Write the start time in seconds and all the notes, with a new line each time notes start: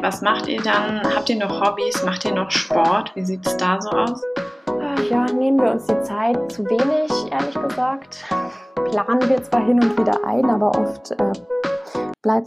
Already playing: B1
0.13 kick
0.28 G#1 G#3 B3 D#4 F#4
0.43 kick, closed hi-hat
0.59 snare
0.73 G#1 G#3 B3 D#4 F#4, snare
0.89 kick
1.04 C#2 G#3 B3 C#4 E4 C#5, kick, closed hi-hat, crash
1.49 A#1 G#3 B3 C#4 E4 B4, kick
1.65 closed hi-hat
1.80 B4
1.95 G#1 C#5, snare
2.25 G#1 G#3 B3 D#4 F#4 B4, kick, closed hi-hat
2.56 snare
2.70 G#1 G#3 B3 D#4 F#4 D#5, kick
2.86 snare, closed hi-hat
3.16 F#1
3.46 E1 F#3 B3 E4 F#4 C#5, kick, closed hi-hat
3.92 G#1 F#3 B3 E4 F#4 B4, kick
4.07 closed hi-hat
4.22 B4
4.37 A#1 C#5, snare
4.67 B1 G#3 B3 D#4 F#4 B4, kick, closed hi-hat
4.98 G#4, kick, snare
5.13 G#1 G#3 B3 D#4 F#4, kick
5.28 G#4, closed hi-hat
5.58 G#1 G#3 B3 D#4 F#4 B4
5.89 C#2 G#3 B3 C#4 E4 C#5, kick, closed hi-hat
6.34 A#1 G#3 B3 C#4 E4 B4, kick
6.50 closed hi-hat
6.65 B4
6.80 G#1 C#5, snare
7.10 G#1 G#3 B3 D#4 F#4 B4, kick, closed hi-hat
7.40 snare
7.55 G#1 G#3 B3 D#4 F#4 D#5, kick
7.71 snare, closed hi-hat
8.01 F#1
8.31 E1 F#3 B3 E4 F#4 C#5, kick, closed hi-hat
8.76 G#1 F#3 B3 E4 F#4 B4, kick
8.92 closed hi-hat
9.07 B4
9.22 A#1 C#5, snare
9.38 kick
9.52 B1 G#3 B3 D#4 F#4 B4, kick, closed hi-hat
9.83 G#4, kick, snare
9.98 G#1 G#3 B3 D#4 F#4, kick, cross-stick
10.13 G#4, closed hi-hat
10.43 G#1 G#3 B3 D#4 F#4 B4
10.73 C#2 G#3 B3 C#4 E4 C#5, kick, closed hi-hat
11.19 A#1 G#3 B3 C#4 E4 B4, kick
11.35 closed hi-hat
11.50 B4
11.64 G#1 C#5, snare
11.95 G#1 G#3 B3 D#4 F#4 B4, kick, closed hi-hat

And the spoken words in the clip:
Was macht ihr dann? Habt ihr noch Hobbys? Macht ihr noch Sport? Wie sieht es da so aus? Ah, ja, nehmen wir uns die Zeit zu wenig, ehrlich gesagt. Planen wir zwar hin und wieder ein, aber oft äh, bleibt